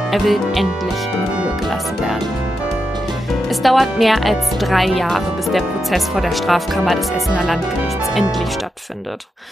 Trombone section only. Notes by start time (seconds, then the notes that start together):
Already playing: F#3 A3 D#4
0.19 C4
0.40 D3 G3 B3
0.90 B3 D4 G4
1.25 B3 D4 G4
1.61 G3 B3 E4
1.84 G3 B3 E4
1.98 A3 C4 F4
2.21 F3 A3 C4
2.57 F3 B3 D4
3.08 C4
3.80 B3 E4 G4
4.17 G3 B3 F#4
4.52 G3 B3 E4
4.75 G3 B3 E4
4.88 C4 E4 G4
5.11 E3 G3 D4
5.46 A3 C4 D#4
5.96 F#3 A3 C4
6.18 D3 E3 B3
6.66 D4 E4 G4
7.02 F#4
7.24 E3 B3 E4
7.60 F#4
7.74 B3 E4 G4
7.97 B2 E3 A3
8.46 C#4 E4 G4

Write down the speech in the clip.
Er will endlich in Ruhe gelassen werden. Es dauert mehr als drei Jahre, bis der Prozess vor der Strafkammer des Essener Landgerichts endlich stattfindet.